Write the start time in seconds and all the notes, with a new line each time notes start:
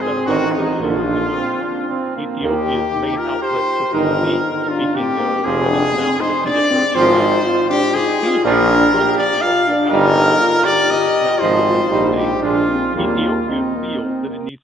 Already playing: C4
0.01 G#4
0.26 A1 D#3 C4 D#4 F#4
0.52 D#4
0.80 A#1 D3 A#3 D4 F4
1.34 C4
1.61 D4
1.89 C4
2.16 A#3
2.42 D#2 D#3 A#3 G4
2.93 D#4
3.17 F4 A#4
3.42 G4 C5
3.93 G1 D#3 D#4 A#4
4.19 F4
4.44 D#4
4.68 D4 F4
4.94 C4 G4
5.19 A#3
5.45 F1 F3 C4 G#4
5.70 D4
5.95 C4
6.20 D#4 C5
6.45 D4 D5
6.70 C4
6.95 G#1 F3 C4 F4 C5
7.20 D#4
7.45 F4
7.69 D4 G4
7.94 D#4 G#4
8.20 F4
8.44 A#1 F3 D4 A#4
8.94 G4
9.18 D5
9.41 F4 F5
9.68 D4
9.90 G1 G3 D#4 A#4
10.40 F4
10.65 G4 D5
10.91 D#5
11.40 G#1 F3 D#4 C5
11.65 F4
11.91 A#1 G3 D#4 G4
12.16 D#4 G4
12.42 A#1 G#3 D4 F4
12.69 C4
12.95 D#2 G3 A#3 F4
13.49 C4 D#4
13.76 A#3
14.01 C4
14.28 A#3